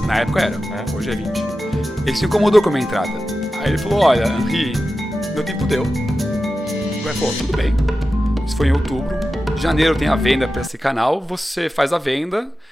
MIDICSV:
0, 0, Header, 1, 8, 480
1, 0, Start_track
1, 0, Key_signature, 0, "minor"
1, 0, Tempo, 483871
1, 1585, Time_signature, 4, 2, 24, 8
1, 10588, End_track
2, 0, Start_track
2, 0, Title_t, "Bansuri"
2, 0, Program_c, 0, 73
2, 1239, Note_on_c, 0, 74, 86
2, 1563, Note_off_c, 0, 74, 0
2, 1581, Note_on_c, 0, 69, 81
2, 1670, Note_off_c, 0, 69, 0
2, 1723, Note_on_c, 0, 69, 70
2, 1789, Note_off_c, 0, 69, 0
2, 2442, Note_on_c, 0, 67, 93
2, 3107, Note_off_c, 0, 67, 0
2, 5077, Note_on_c, 0, 74, 90
2, 5402, Note_off_c, 0, 74, 0
2, 6139, Note_on_c, 0, 74, 88
2, 6821, Note_off_c, 0, 74, 0
2, 8918, Note_on_c, 0, 74, 88
2, 9243, Note_off_c, 0, 74, 0
2, 9252, Note_on_c, 0, 69, 83
2, 9346, Note_off_c, 0, 69, 0
2, 9398, Note_on_c, 0, 69, 73
2, 9466, Note_off_c, 0, 69, 0
2, 10118, Note_on_c, 0, 67, 98
2, 10588, Note_off_c, 0, 67, 0
2, 10588, End_track
3, 0, Start_track
3, 0, Title_t, "Ambient pad"
3, 0, Program_c, 1, 92
3, 0, Note_on_c, 1, 57, 81
3, 0, Note_on_c, 1, 64, 72
3, 0, Note_on_c, 1, 71, 70
3, 0, Note_on_c, 1, 72, 88
3, 1546, Note_off_c, 1, 71, 0
3, 1574, Note_on_c, 1, 69, 74
3, 3467, Note_off_c, 1, 57, 0
3, 3467, Note_off_c, 1, 72, 0
3, 3468, Note_off_c, 1, 64, 0
3, 3501, Note_on_c, 1, 45, 77
3, 3501, Note_on_c, 1, 62, 75
3, 3502, Note_on_c, 1, 71, 86
3, 3503, Note_on_c, 1, 55, 74
3, 5381, Note_off_c, 1, 69, 0
3, 5418, Note_on_c, 1, 67, 73
3, 7305, Note_off_c, 1, 45, 0
3, 7305, Note_off_c, 1, 62, 0
3, 7305, Note_off_c, 1, 71, 0
3, 7306, Note_off_c, 1, 55, 0
3, 7322, Note_off_c, 1, 67, 0
3, 7335, Note_on_c, 1, 67, 87
3, 7336, Note_on_c, 1, 57, 77
3, 7337, Note_on_c, 1, 60, 72
3, 10588, Note_off_c, 1, 57, 0
3, 10588, Note_off_c, 1, 60, 0
3, 10588, Note_off_c, 1, 67, 0
3, 10588, End_track
4, 0, Start_track
4, 0, Title_t, "Marimba"
4, 0, Program_c, 2, 12
4, 144, Note_on_c, 2, 57, 92
4, 268, Note_off_c, 2, 57, 0
4, 383, Note_on_c, 2, 67, 70
4, 507, Note_off_c, 2, 67, 0
4, 625, Note_on_c, 2, 57, 91
4, 699, Note_off_c, 2, 57, 0
4, 862, Note_on_c, 2, 52, 68
4, 938, Note_off_c, 2, 52, 0
4, 1100, Note_on_c, 2, 55, 89
4, 1232, Note_off_c, 2, 55, 0
4, 1340, Note_on_c, 2, 60, 91
4, 1416, Note_off_c, 2, 60, 0
4, 1582, Note_on_c, 2, 57, 90
4, 1706, Note_off_c, 2, 57, 0
4, 1821, Note_on_c, 2, 67, 68
4, 1946, Note_off_c, 2, 67, 0
4, 2061, Note_on_c, 2, 57, 96
4, 2137, Note_off_c, 2, 57, 0
4, 2301, Note_on_c, 2, 52, 71
4, 2377, Note_off_c, 2, 52, 0
4, 2539, Note_on_c, 2, 55, 94
4, 2672, Note_off_c, 2, 55, 0
4, 2778, Note_on_c, 2, 60, 91
4, 2856, Note_off_c, 2, 60, 0
4, 3022, Note_on_c, 2, 57, 92
4, 3147, Note_off_c, 2, 57, 0
4, 3263, Note_on_c, 2, 67, 69
4, 3387, Note_off_c, 2, 67, 0
4, 3504, Note_on_c, 2, 57, 90
4, 3578, Note_off_c, 2, 57, 0
4, 3743, Note_on_c, 2, 52, 72
4, 3818, Note_off_c, 2, 52, 0
4, 3982, Note_on_c, 2, 55, 99
4, 4113, Note_off_c, 2, 55, 0
4, 4223, Note_on_c, 2, 59, 91
4, 4298, Note_off_c, 2, 59, 0
4, 4461, Note_on_c, 2, 57, 90
4, 4586, Note_off_c, 2, 57, 0
4, 4707, Note_on_c, 2, 67, 71
4, 4829, Note_off_c, 2, 67, 0
4, 4947, Note_on_c, 2, 57, 92
4, 5020, Note_off_c, 2, 57, 0
4, 5187, Note_on_c, 2, 52, 72
4, 5260, Note_off_c, 2, 52, 0
4, 5427, Note_on_c, 2, 55, 94
4, 5556, Note_off_c, 2, 55, 0
4, 5667, Note_on_c, 2, 59, 97
4, 5740, Note_off_c, 2, 59, 0
4, 5910, Note_on_c, 2, 57, 97
4, 6030, Note_off_c, 2, 57, 0
4, 6149, Note_on_c, 2, 67, 70
4, 6270, Note_off_c, 2, 67, 0
4, 6388, Note_on_c, 2, 57, 94
4, 6460, Note_off_c, 2, 57, 0
4, 6628, Note_on_c, 2, 69, 69
4, 6701, Note_off_c, 2, 69, 0
4, 6869, Note_on_c, 2, 57, 76
4, 6990, Note_off_c, 2, 57, 0
4, 7106, Note_on_c, 2, 59, 70
4, 7180, Note_off_c, 2, 59, 0
4, 7345, Note_on_c, 2, 57, 93
4, 7419, Note_off_c, 2, 57, 0
4, 7583, Note_on_c, 2, 52, 73
4, 7658, Note_off_c, 2, 52, 0
4, 7827, Note_on_c, 2, 55, 98
4, 7956, Note_off_c, 2, 55, 0
4, 8065, Note_on_c, 2, 60, 92
4, 8139, Note_off_c, 2, 60, 0
4, 8307, Note_on_c, 2, 57, 99
4, 8429, Note_off_c, 2, 57, 0
4, 8549, Note_on_c, 2, 67, 73
4, 8670, Note_off_c, 2, 67, 0
4, 8788, Note_on_c, 2, 57, 94
4, 8860, Note_off_c, 2, 57, 0
4, 9028, Note_on_c, 2, 52, 74
4, 9100, Note_off_c, 2, 52, 0
4, 9263, Note_on_c, 2, 55, 99
4, 9394, Note_off_c, 2, 55, 0
4, 9503, Note_on_c, 2, 60, 96
4, 9578, Note_off_c, 2, 60, 0
4, 9744, Note_on_c, 2, 57, 102
4, 9868, Note_off_c, 2, 57, 0
4, 9985, Note_on_c, 2, 67, 75
4, 10108, Note_off_c, 2, 67, 0
4, 10225, Note_on_c, 2, 57, 102
4, 10299, Note_off_c, 2, 57, 0
4, 10466, Note_on_c, 2, 52, 73
4, 10540, Note_off_c, 2, 52, 0
4, 10588, End_track
5, 0, Start_track
5, 0, Title_t, "Sub bass"
5, 0, Program_c, 3, 38
5, 7342, Note_on_c, 3, 33, 98
5, 8496, Note_off_c, 3, 33, 0
5, 8545, Note_on_c, 3, 38, 98
5, 8681, Note_on_c, 3, 28, 92
5, 8696, Note_off_c, 3, 38, 0
5, 9217, Note_off_c, 3, 28, 0
5, 9263, Note_on_c, 3, 33, 99
5, 9444, Note_off_c, 3, 33, 0
5, 9504, Note_on_c, 3, 33, 79
5, 10417, Note_off_c, 3, 33, 0
5, 10465, Note_on_c, 3, 36, 97
5, 10588, Note_off_c, 3, 36, 0
5, 10588, End_track
6, 0, Start_track
6, 0, Title_t, "Reverse cymbal"
6, 0, Program_c, 4, 119
6, 6382, Note_on_c, 4, 60, 69
6, 7344, Note_off_c, 4, 60, 0
6, 10588, End_track
7, 0, Start_track
7, 0, Title_t, "Riser"
7, 0, Program_c, 5, 103
7, 7341, Note_on_c, 5, 60, 76
7, 10588, Note_off_c, 5, 60, 0
7, 10588, End_track
8, 0, Start_track
8, 0, Title_t, "Drums"
8, 32, Note_on_c, 9, 62, 35
8, 33, Note_on_c, 9, 64, 85
8, 38, Note_on_c, 9, 82, 35
8, 132, Note_off_c, 9, 62, 0
8, 132, Note_off_c, 9, 64, 0
8, 137, Note_off_c, 9, 82, 0
8, 144, Note_on_c, 9, 82, 51
8, 244, Note_off_c, 9, 82, 0
8, 272, Note_on_c, 9, 62, 42
8, 279, Note_on_c, 9, 64, 77
8, 282, Note_on_c, 9, 82, 25
8, 372, Note_off_c, 9, 62, 0
8, 378, Note_off_c, 9, 64, 0
8, 381, Note_on_c, 9, 63, 89
8, 382, Note_off_c, 9, 82, 0
8, 385, Note_on_c, 9, 82, 89
8, 480, Note_off_c, 9, 63, 0
8, 485, Note_off_c, 9, 82, 0
8, 521, Note_on_c, 9, 82, 35
8, 522, Note_on_c, 9, 63, 59
8, 620, Note_off_c, 9, 82, 0
8, 621, Note_off_c, 9, 63, 0
8, 626, Note_on_c, 9, 82, 46
8, 632, Note_on_c, 9, 62, 31
8, 725, Note_off_c, 9, 82, 0
8, 731, Note_off_c, 9, 62, 0
8, 765, Note_on_c, 9, 82, 24
8, 864, Note_off_c, 9, 82, 0
8, 865, Note_on_c, 9, 64, 77
8, 868, Note_on_c, 9, 82, 81
8, 870, Note_on_c, 9, 62, 45
8, 964, Note_off_c, 9, 64, 0
8, 967, Note_off_c, 9, 82, 0
8, 969, Note_off_c, 9, 62, 0
8, 993, Note_on_c, 9, 63, 54
8, 1004, Note_on_c, 9, 82, 38
8, 1092, Note_off_c, 9, 63, 0
8, 1099, Note_on_c, 9, 63, 60
8, 1103, Note_off_c, 9, 82, 0
8, 1106, Note_on_c, 9, 82, 45
8, 1111, Note_on_c, 9, 62, 37
8, 1199, Note_off_c, 9, 63, 0
8, 1206, Note_off_c, 9, 82, 0
8, 1210, Note_off_c, 9, 62, 0
8, 1240, Note_on_c, 9, 63, 66
8, 1240, Note_on_c, 9, 82, 26
8, 1339, Note_off_c, 9, 63, 0
8, 1339, Note_off_c, 9, 82, 0
8, 1341, Note_on_c, 9, 82, 82
8, 1347, Note_on_c, 9, 63, 56
8, 1440, Note_off_c, 9, 82, 0
8, 1446, Note_off_c, 9, 63, 0
8, 1478, Note_on_c, 9, 62, 46
8, 1485, Note_on_c, 9, 82, 36
8, 1578, Note_off_c, 9, 62, 0
8, 1580, Note_off_c, 9, 82, 0
8, 1580, Note_on_c, 9, 82, 46
8, 1679, Note_off_c, 9, 82, 0
8, 1711, Note_on_c, 9, 82, 24
8, 1715, Note_on_c, 9, 62, 53
8, 1716, Note_on_c, 9, 64, 87
8, 1810, Note_off_c, 9, 82, 0
8, 1815, Note_off_c, 9, 62, 0
8, 1815, Note_off_c, 9, 64, 0
8, 1825, Note_on_c, 9, 82, 77
8, 1925, Note_off_c, 9, 82, 0
8, 1955, Note_on_c, 9, 82, 35
8, 1957, Note_on_c, 9, 62, 34
8, 1958, Note_on_c, 9, 64, 84
8, 2054, Note_off_c, 9, 82, 0
8, 2056, Note_off_c, 9, 62, 0
8, 2057, Note_off_c, 9, 64, 0
8, 2058, Note_on_c, 9, 82, 51
8, 2157, Note_off_c, 9, 82, 0
8, 2199, Note_on_c, 9, 64, 82
8, 2201, Note_on_c, 9, 62, 48
8, 2203, Note_on_c, 9, 82, 23
8, 2295, Note_off_c, 9, 82, 0
8, 2295, Note_on_c, 9, 82, 79
8, 2298, Note_off_c, 9, 64, 0
8, 2300, Note_off_c, 9, 62, 0
8, 2303, Note_on_c, 9, 63, 74
8, 2394, Note_off_c, 9, 82, 0
8, 2402, Note_off_c, 9, 63, 0
8, 2440, Note_on_c, 9, 82, 36
8, 2443, Note_on_c, 9, 63, 60
8, 2539, Note_off_c, 9, 82, 0
8, 2541, Note_on_c, 9, 62, 37
8, 2542, Note_off_c, 9, 63, 0
8, 2548, Note_on_c, 9, 82, 46
8, 2640, Note_off_c, 9, 62, 0
8, 2647, Note_off_c, 9, 82, 0
8, 2690, Note_on_c, 9, 82, 22
8, 2786, Note_off_c, 9, 82, 0
8, 2786, Note_on_c, 9, 62, 44
8, 2786, Note_on_c, 9, 82, 73
8, 2885, Note_off_c, 9, 82, 0
8, 2886, Note_off_c, 9, 62, 0
8, 2909, Note_on_c, 9, 82, 34
8, 3008, Note_off_c, 9, 82, 0
8, 3020, Note_on_c, 9, 82, 44
8, 3026, Note_on_c, 9, 62, 38
8, 3120, Note_off_c, 9, 82, 0
8, 3125, Note_off_c, 9, 62, 0
8, 3165, Note_on_c, 9, 82, 21
8, 3255, Note_off_c, 9, 82, 0
8, 3255, Note_on_c, 9, 82, 79
8, 3262, Note_on_c, 9, 63, 51
8, 3354, Note_off_c, 9, 82, 0
8, 3361, Note_off_c, 9, 63, 0
8, 3401, Note_on_c, 9, 62, 51
8, 3408, Note_on_c, 9, 82, 35
8, 3496, Note_off_c, 9, 82, 0
8, 3496, Note_on_c, 9, 82, 45
8, 3501, Note_off_c, 9, 62, 0
8, 3595, Note_off_c, 9, 82, 0
8, 3632, Note_on_c, 9, 64, 96
8, 3642, Note_on_c, 9, 82, 24
8, 3646, Note_on_c, 9, 62, 52
8, 3732, Note_off_c, 9, 64, 0
8, 3741, Note_off_c, 9, 82, 0
8, 3743, Note_on_c, 9, 82, 77
8, 3745, Note_off_c, 9, 62, 0
8, 3843, Note_off_c, 9, 82, 0
8, 3874, Note_on_c, 9, 82, 31
8, 3876, Note_on_c, 9, 62, 38
8, 3877, Note_on_c, 9, 64, 93
8, 3973, Note_off_c, 9, 82, 0
8, 3975, Note_off_c, 9, 62, 0
8, 3976, Note_off_c, 9, 64, 0
8, 3983, Note_on_c, 9, 82, 45
8, 4082, Note_off_c, 9, 82, 0
8, 4119, Note_on_c, 9, 62, 48
8, 4119, Note_on_c, 9, 64, 73
8, 4124, Note_on_c, 9, 82, 24
8, 4214, Note_on_c, 9, 63, 82
8, 4216, Note_off_c, 9, 82, 0
8, 4216, Note_on_c, 9, 82, 81
8, 4218, Note_off_c, 9, 62, 0
8, 4218, Note_off_c, 9, 64, 0
8, 4313, Note_off_c, 9, 63, 0
8, 4316, Note_off_c, 9, 82, 0
8, 4357, Note_on_c, 9, 63, 59
8, 4363, Note_on_c, 9, 82, 39
8, 4456, Note_off_c, 9, 63, 0
8, 4461, Note_on_c, 9, 62, 36
8, 4462, Note_off_c, 9, 82, 0
8, 4464, Note_on_c, 9, 82, 42
8, 4560, Note_off_c, 9, 62, 0
8, 4563, Note_off_c, 9, 82, 0
8, 4602, Note_on_c, 9, 82, 21
8, 4701, Note_off_c, 9, 82, 0
8, 4703, Note_on_c, 9, 62, 50
8, 4708, Note_on_c, 9, 82, 78
8, 4709, Note_on_c, 9, 64, 87
8, 4802, Note_off_c, 9, 62, 0
8, 4807, Note_off_c, 9, 82, 0
8, 4808, Note_off_c, 9, 64, 0
8, 4841, Note_on_c, 9, 82, 34
8, 4844, Note_on_c, 9, 63, 54
8, 4935, Note_off_c, 9, 63, 0
8, 4935, Note_off_c, 9, 82, 0
8, 4935, Note_on_c, 9, 63, 53
8, 4935, Note_on_c, 9, 82, 42
8, 4944, Note_on_c, 9, 62, 36
8, 5034, Note_off_c, 9, 82, 0
8, 5035, Note_off_c, 9, 63, 0
8, 5043, Note_off_c, 9, 62, 0
8, 5075, Note_on_c, 9, 63, 61
8, 5078, Note_on_c, 9, 82, 21
8, 5175, Note_off_c, 9, 63, 0
8, 5177, Note_off_c, 9, 82, 0
8, 5186, Note_on_c, 9, 82, 76
8, 5189, Note_on_c, 9, 63, 55
8, 5286, Note_off_c, 9, 82, 0
8, 5288, Note_off_c, 9, 63, 0
8, 5318, Note_on_c, 9, 82, 33
8, 5330, Note_on_c, 9, 62, 50
8, 5417, Note_off_c, 9, 82, 0
8, 5423, Note_on_c, 9, 82, 46
8, 5429, Note_off_c, 9, 62, 0
8, 5522, Note_off_c, 9, 82, 0
8, 5556, Note_on_c, 9, 62, 46
8, 5556, Note_on_c, 9, 82, 24
8, 5566, Note_on_c, 9, 64, 91
8, 5655, Note_off_c, 9, 62, 0
8, 5655, Note_off_c, 9, 82, 0
8, 5660, Note_on_c, 9, 82, 86
8, 5666, Note_off_c, 9, 64, 0
8, 5759, Note_off_c, 9, 82, 0
8, 5800, Note_on_c, 9, 62, 39
8, 5800, Note_on_c, 9, 64, 92
8, 5809, Note_on_c, 9, 82, 34
8, 5896, Note_off_c, 9, 82, 0
8, 5896, Note_on_c, 9, 82, 49
8, 5899, Note_off_c, 9, 62, 0
8, 5899, Note_off_c, 9, 64, 0
8, 5996, Note_off_c, 9, 82, 0
8, 6036, Note_on_c, 9, 62, 46
8, 6037, Note_on_c, 9, 64, 89
8, 6044, Note_on_c, 9, 82, 22
8, 6136, Note_off_c, 9, 62, 0
8, 6136, Note_off_c, 9, 64, 0
8, 6139, Note_on_c, 9, 63, 80
8, 6143, Note_off_c, 9, 82, 0
8, 6144, Note_on_c, 9, 82, 91
8, 6238, Note_off_c, 9, 63, 0
8, 6243, Note_off_c, 9, 82, 0
8, 6282, Note_on_c, 9, 82, 34
8, 6283, Note_on_c, 9, 63, 61
8, 6381, Note_off_c, 9, 82, 0
8, 6382, Note_off_c, 9, 63, 0
8, 6382, Note_on_c, 9, 82, 42
8, 6386, Note_on_c, 9, 62, 36
8, 6481, Note_off_c, 9, 82, 0
8, 6485, Note_off_c, 9, 62, 0
8, 6515, Note_on_c, 9, 82, 21
8, 6614, Note_off_c, 9, 82, 0
8, 6617, Note_on_c, 9, 62, 48
8, 6628, Note_on_c, 9, 82, 86
8, 6716, Note_off_c, 9, 62, 0
8, 6727, Note_off_c, 9, 82, 0
8, 6760, Note_on_c, 9, 82, 36
8, 6762, Note_on_c, 9, 63, 54
8, 6859, Note_off_c, 9, 82, 0
8, 6862, Note_off_c, 9, 63, 0
8, 6864, Note_on_c, 9, 62, 38
8, 6872, Note_on_c, 9, 82, 47
8, 6963, Note_off_c, 9, 62, 0
8, 6971, Note_off_c, 9, 82, 0
8, 6995, Note_on_c, 9, 82, 22
8, 7094, Note_off_c, 9, 82, 0
8, 7097, Note_on_c, 9, 82, 79
8, 7098, Note_on_c, 9, 63, 60
8, 7196, Note_off_c, 9, 82, 0
8, 7197, Note_off_c, 9, 63, 0
8, 7236, Note_on_c, 9, 62, 57
8, 7246, Note_on_c, 9, 82, 33
8, 7336, Note_off_c, 9, 62, 0
8, 7341, Note_on_c, 9, 47, 47
8, 7343, Note_on_c, 9, 36, 108
8, 7345, Note_off_c, 9, 82, 0
8, 7440, Note_off_c, 9, 47, 0
8, 7442, Note_off_c, 9, 36, 0
8, 7467, Note_on_c, 9, 64, 99
8, 7468, Note_on_c, 9, 62, 49
8, 7477, Note_on_c, 9, 37, 86
8, 7566, Note_off_c, 9, 64, 0
8, 7568, Note_off_c, 9, 62, 0
8, 7577, Note_off_c, 9, 37, 0
8, 7723, Note_on_c, 9, 64, 99
8, 7724, Note_on_c, 9, 62, 39
8, 7822, Note_off_c, 9, 64, 0
8, 7822, Note_on_c, 9, 36, 114
8, 7822, Note_on_c, 9, 37, 91
8, 7822, Note_on_c, 9, 47, 49
8, 7823, Note_off_c, 9, 62, 0
8, 7921, Note_off_c, 9, 36, 0
8, 7921, Note_off_c, 9, 37, 0
8, 7921, Note_off_c, 9, 47, 0
8, 7948, Note_on_c, 9, 64, 81
8, 7953, Note_on_c, 9, 62, 54
8, 7959, Note_on_c, 9, 36, 78
8, 8047, Note_off_c, 9, 64, 0
8, 8053, Note_off_c, 9, 62, 0
8, 8058, Note_off_c, 9, 36, 0
8, 8058, Note_on_c, 9, 63, 78
8, 8158, Note_off_c, 9, 63, 0
8, 8194, Note_on_c, 9, 63, 60
8, 8293, Note_off_c, 9, 63, 0
8, 8302, Note_on_c, 9, 36, 113
8, 8302, Note_on_c, 9, 47, 52
8, 8304, Note_on_c, 9, 62, 36
8, 8401, Note_off_c, 9, 36, 0
8, 8401, Note_off_c, 9, 47, 0
8, 8403, Note_off_c, 9, 62, 0
8, 8535, Note_on_c, 9, 64, 95
8, 8544, Note_on_c, 9, 62, 50
8, 8634, Note_off_c, 9, 64, 0
8, 8644, Note_off_c, 9, 62, 0
8, 8677, Note_on_c, 9, 37, 90
8, 8776, Note_off_c, 9, 37, 0
8, 8779, Note_on_c, 9, 47, 53
8, 8782, Note_on_c, 9, 36, 114
8, 8785, Note_on_c, 9, 63, 59
8, 8787, Note_on_c, 9, 62, 36
8, 8878, Note_off_c, 9, 47, 0
8, 8881, Note_off_c, 9, 36, 0
8, 8884, Note_off_c, 9, 63, 0
8, 8886, Note_off_c, 9, 62, 0
8, 8914, Note_on_c, 9, 63, 62
8, 9013, Note_off_c, 9, 63, 0
8, 9015, Note_on_c, 9, 63, 56
8, 9114, Note_off_c, 9, 63, 0
8, 9147, Note_on_c, 9, 62, 57
8, 9246, Note_off_c, 9, 62, 0
8, 9261, Note_on_c, 9, 36, 119
8, 9263, Note_on_c, 9, 47, 57
8, 9360, Note_off_c, 9, 36, 0
8, 9362, Note_off_c, 9, 47, 0
8, 9394, Note_on_c, 9, 62, 53
8, 9397, Note_on_c, 9, 37, 89
8, 9397, Note_on_c, 9, 64, 102
8, 9494, Note_off_c, 9, 62, 0
8, 9496, Note_off_c, 9, 64, 0
8, 9497, Note_off_c, 9, 37, 0
8, 9634, Note_on_c, 9, 62, 36
8, 9638, Note_on_c, 9, 64, 107
8, 9733, Note_off_c, 9, 62, 0
8, 9737, Note_off_c, 9, 64, 0
8, 9742, Note_on_c, 9, 36, 120
8, 9742, Note_on_c, 9, 37, 95
8, 9742, Note_on_c, 9, 47, 63
8, 9841, Note_off_c, 9, 36, 0
8, 9841, Note_off_c, 9, 37, 0
8, 9841, Note_off_c, 9, 47, 0
8, 9873, Note_on_c, 9, 64, 89
8, 9874, Note_on_c, 9, 62, 45
8, 9878, Note_on_c, 9, 36, 86
8, 9972, Note_off_c, 9, 64, 0
8, 9974, Note_off_c, 9, 62, 0
8, 9977, Note_off_c, 9, 36, 0
8, 9982, Note_on_c, 9, 63, 89
8, 10081, Note_off_c, 9, 63, 0
8, 10114, Note_on_c, 9, 63, 68
8, 10213, Note_on_c, 9, 62, 41
8, 10214, Note_off_c, 9, 63, 0
8, 10222, Note_on_c, 9, 36, 120
8, 10222, Note_on_c, 9, 47, 64
8, 10312, Note_off_c, 9, 62, 0
8, 10321, Note_off_c, 9, 36, 0
8, 10321, Note_off_c, 9, 47, 0
8, 10458, Note_on_c, 9, 62, 52
8, 10557, Note_off_c, 9, 62, 0
8, 10588, End_track
0, 0, End_of_file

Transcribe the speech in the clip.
Na época era, é. hoje é 20%. Ele se incomodou com a minha entrada. Aí ele falou, olha, Henri, meu tempo deu. Ele falou, tudo bem. Isso foi em outubro. Janeiro tem a venda para esse canal, você faz a venda,